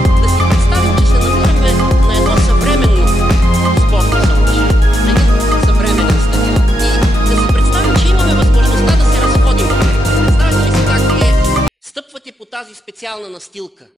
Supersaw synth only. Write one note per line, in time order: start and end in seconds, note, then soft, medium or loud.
0.05 0.37 F3 medium
0.05 0.37 G#3 medium
0.05 0.37 C4 medium
0.05 0.37 G#4 medium
0.05 0.37 C5 loud
0.40 0.72 F3 loud
0.40 0.72 G#3 medium
0.40 0.72 C4 medium
0.40 0.72 G#4 medium
0.40 0.72 D5 loud
0.75 1.07 F3 medium
0.75 1.07 G#3 medium
0.75 1.07 C4 medium
0.75 1.07 G#4 medium
0.75 1.07 D5 loud
1.10 1.53 F3 medium
1.10 1.53 G#3 medium
1.10 1.53 C4 medium
1.10 1.53 G#4 medium
1.10 1.53 D#5 loud
1.56 1.88 F3 medium
1.56 1.88 G#3 medium
1.56 1.88 C4 medium
1.56 1.88 G#4 medium
1.56 1.88 C5 loud
1.91 2.23 F3 medium
1.91 2.23 G#3 medium
1.91 2.23 C4 medium
1.91 2.23 G#4 medium
1.91 2.23 C5 loud
2.26 2.58 F3 medium
2.26 2.58 G#3 medium
2.26 2.58 C4 medium
2.26 2.58 G#4 medium
2.26 2.58 D5 loud
2.61 2.93 F3 medium
2.61 2.93 G#3 medium
2.61 2.93 C4 medium
2.61 2.93 G#4 medium
2.61 2.93 D5 loud
2.96 3.40 F3 medium
2.96 3.40 G#3 medium
2.96 3.40 C4 medium
2.96 3.39 G#4 medium
2.96 3.40 D#5 loud
3.42 3.74 F3 medium
3.42 3.74 G#3 medium
3.42 3.74 C4 medium
3.42 3.74 G#4 medium
3.42 3.74 C5 loud
3.77 4.09 G#3 medium
3.77 4.09 A#3 medium
3.77 4.09 D#4 medium
3.77 4.09 A#4 medium
3.77 4.09 D#5 loud
4.12 4.44 G#3 loud
4.12 4.44 A#3 medium
4.12 4.44 D#4 medium
4.12 4.44 A#4 medium
4.12 4.44 F5 loud
4.47 4.79 G#3 medium
4.47 4.79 A#3 medium
4.47 4.79 D#4 medium
4.47 4.79 A#4 medium
4.47 4.79 F5 loud
4.82 5.26 G#3 medium
4.82 5.26 A#3 medium
4.82 5.26 D#4 medium
4.82 5.26 A#4 medium
4.82 5.26 G#5 loud
5.28 5.60 G#3 medium
5.28 5.61 A#3 medium
5.28 5.60 D#4 medium
5.28 5.60 A#4 medium
5.28 5.60 D#5 loud
5.63 5.95 A#3 medium
5.63 5.95 D#4 medium
5.63 5.95 A#4 medium
5.63 5.95 D#5 loud
5.98 6.30 G#3 loud
5.98 6.30 A#3 medium
5.98 6.30 D#4 medium
5.98 6.30 A#4 medium
5.98 6.30 F5 loud
6.33 6.65 G#3 medium
6.33 6.65 A#3 medium
6.33 6.65 D#4 medium
6.33 6.65 A#4 medium
6.33 6.65 F5 loud
6.68 7.12 G#3 medium
6.68 7.12 A#3 medium
6.68 7.12 D#4 medium
6.68 7.12 A#4 medium
6.68 7.12 G#5 loud
7.14 7.46 G#3 medium
7.14 7.46 A#3 medium
7.14 7.46 D#4 medium
7.14 7.46 A#4 medium
7.14 7.46 D#5 loud
7.49 7.81 G3 medium
7.49 7.81 D#4 medium
7.49 7.81 A#4 medium
7.49 7.81 D#5 loud
7.84 8.16 G3 medium
7.84 8.16 C4 medium
7.84 8.16 D#4 medium
7.84 8.16 A#4 medium
7.84 8.16 F5 loud
8.19 8.51 G3 medium
8.19 8.51 C4 medium
8.19 8.51 D#4 medium
8.19 8.51 A#4 medium
8.19 8.51 F5 medium
8.54 8.98 G3 medium
8.54 8.98 C4 medium
8.54 8.98 D#4 medium
8.54 8.98 A#4 medium
8.54 8.98 G5 loud
9.00 9.33 G3 medium
9.00 9.33 C4 medium
9.00 9.32 D#4 medium
9.00 9.32 A#4 medium
9.00 9.33 D#5 loud
9.35 9.67 G3 medium
9.35 9.67 C4 medium
9.35 9.67 D#4 medium
9.35 9.67 A#4 medium
9.35 9.67 D#5 loud
9.70 10.02 G3 loud
9.70 10.02 C4 medium
9.70 10.02 D#4 medium
9.70 10.02 A#4 medium
9.70 10.02 F5 loud
10.05 10.37 G3 medium
10.05 10.37 C4 medium
10.05 10.37 D#4 medium
10.05 10.37 A#4 medium
10.05 10.37 F5 loud
10.40 10.49 G3 medium
10.40 10.49 C4 medium
10.40 10.49 D#4 medium
10.40 10.49 A#4 medium
10.40 10.49 G5 loud
10.51 10.63 G3 loud
10.51 10.63 C4 medium
10.51 10.63 D#4 medium
10.51 10.63 A#4 medium
10.51 10.63 F5 loud
10.86 11.18 G3 medium
10.86 11.19 C4 medium
10.86 11.18 D#4 medium
10.86 11.19 A#4 medium
10.86 11.19 F5 medium
11.21 11.53 D#3 medium
11.21 11.53 G3 medium
11.21 11.53 C4 medium
11.21 11.53 G4 medium
11.21 11.53 C5 loud
11.56 11.68 D#3 medium
11.56 11.68 G3 medium
11.56 11.68 C4 medium
11.56 11.68 G4 medium
11.56 11.68 D5 loud